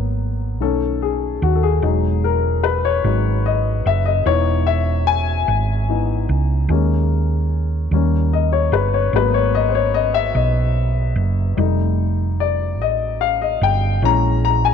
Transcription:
0.00 0.60 G#1 medium
0.00 0.56 F#3 medium
0.00 0.56 A#3 soft
0.00 0.56 B3 medium
0.60 1.37 B1 medium
0.60 1.78 D#3 soft
0.60 1.78 A3 soft
0.60 1.79 C#4 medium
0.60 0.99 A4 medium
1.02 1.43 G#4 medium
1.42 1.79 D#2 medium
1.42 1.56 F#4 medium
1.55 1.62 A4 medium
1.63 2.25 G#4 medium
1.82 3.00 E1 medium
1.82 2.36 F#3 soft
1.82 2.36 G#3 soft
1.82 2.37 D#4 medium
2.24 2.65 A#4 medium
2.63 2.84 B4 medium
2.85 3.47 C#5 medium
3.04 3.81 G#1 medium
3.04 3.41 F#3 soft
3.04 3.41 G#3 soft
3.04 3.41 D#4 soft
3.46 3.87 D#5 medium
3.86 4.23 F#1 medium
3.86 4.05 E5 medium
4.06 4.26 D#5 medium
4.25 5.44 E1 medium
4.25 4.80 E3 medium
4.25 4.80 B3 medium
4.25 4.80 D#4 medium
4.25 4.64 C#5 medium
4.67 5.08 E5 medium
5.07 7.06 G#5 loud
5.48 6.25 G#1 medium
5.89 6.25 E3 soft
5.89 6.26 B3 soft
5.89 6.26 D#4 soft
6.29 6.66 C#2 medium
6.69 7.87 D#2 medium
6.69 7.24 G#3 medium
6.69 7.24 A#3 soft
6.69 7.25 C#4 medium
7.91 8.69 D#2 medium
7.91 9.10 G3 medium
7.91 9.10 A#3 soft
7.91 9.11 C#4 medium
8.33 8.54 D#5 medium
8.53 8.74 C#5 medium
8.72 9.10 G1 medium
8.72 8.78 B4 medium
8.94 9.15 C#5 medium
9.13 10.31 G#1 medium
9.13 10.32 F#3 medium
9.13 10.32 A#3 soft
9.13 10.32 B3 medium
9.13 9.36 B4 medium
9.34 9.55 C#5 medium
9.55 9.70 D#5 medium
9.69 9.74 C5 medium
9.75 9.96 C#5 medium
9.94 10.16 D#5 medium
10.14 10.36 E5 loud
10.35 11.13 B1 medium
10.35 11.54 D#5 medium
11.16 11.54 F#1 medium
11.57 12.79 F1 medium
11.57 12.76 G3 medium
11.57 12.76 A3 medium
11.57 12.76 D#4 medium
12.40 12.82 D5 medium
12.79 13.57 A1 medium
12.79 13.23 D#5 medium
13.21 13.42 F5 medium
13.42 13.62 D#5 medium
13.61 13.99 G1 medium
13.61 14.00 G5 medium
14.02 14.74 A#1 loud
14.02 14.57 E3 medium
14.02 14.57 G#3 medium
14.02 14.57 C#4 medium
14.02 14.43 A#5 loud
14.45 14.65 A#5 loud
14.65 14.74 G#5 medium

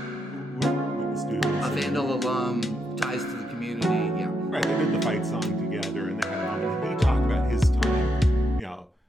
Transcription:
0.00 0.64 C#3 medium
0.00 0.64 G3 medium
0.00 0.64 A3 medium
0.00 0.63 B3 medium
0.00 0.64 F#4 medium
0.61 1.35 D3 medium
0.61 1.35 G#3 medium
0.61 1.36 B3 medium
0.61 1.36 C#4 medium
0.61 closed hi-hat medium
0.65 1.37 F4 medium
1.41 2.88 D3 medium
1.41 2.89 G#3 medium
1.41 2.90 B3 medium
1.41 2.90 C#4 medium
1.41 finger snap loud
1.41 closed hi-hat medium
1.45 2.91 F4 medium
1.82 closed hi-hat soft
2.22 closed hi-hat medium
2.63 closed hi-hat medium
3.02 finger snap loud
3.02 closed hi-hat medium
3.81 4.55 E3 medium
3.81 4.55 F#3 medium
3.81 3.89 G3 medium
3.81 4.57 C#4 medium
3.81 closed hi-hat medium
3.85 4.57 F#4 medium
3.89 4.59 A3 medium
4.61 6.08 E3 medium
4.61 6.09 F#3 medium
4.61 6.10 A3 medium
4.61 6.10 C#4 medium
4.61 finger snap loud
4.61 closed hi-hat medium
4.65 6.11 E4 medium
5.02 closed hi-hat medium
5.42 closed hi-hat medium
5.83 closed hi-hat medium
6.22 6.42 B4 soft
6.22 6.42 E5 medium
6.22 finger snap loud
6.22 closed hi-hat medium
6.42 6.62 F#4 medium
6.42 6.61 C#5 medium
6.62 6.82 F#4 medium
6.62 6.81 B4 medium
6.82 7.21 E4 medium
6.82 7.20 A4 medium
7.00 7.60 B1 loud
7.00 7.75 D3 medium
7.00 7.75 A3 medium
7.00 7.76 B3 medium
7.00 7.76 C#4 medium
7.00 kick loud
7.00 closed hi-hat medium
7.04 7.77 F#4 medium
7.62 8.20 B1 loud
7.62 kick medium
7.80 8.60 D3 medium
7.80 8.60 A3 medium
7.80 8.60 B3 medium
7.80 8.60 C#4 medium
7.80 finger snap loud
7.80 closed hi-hat medium
7.85 8.60 F#4 medium
8.22 8.60 B1 loud
8.22 kick medium
8.22 closed hi-hat medium

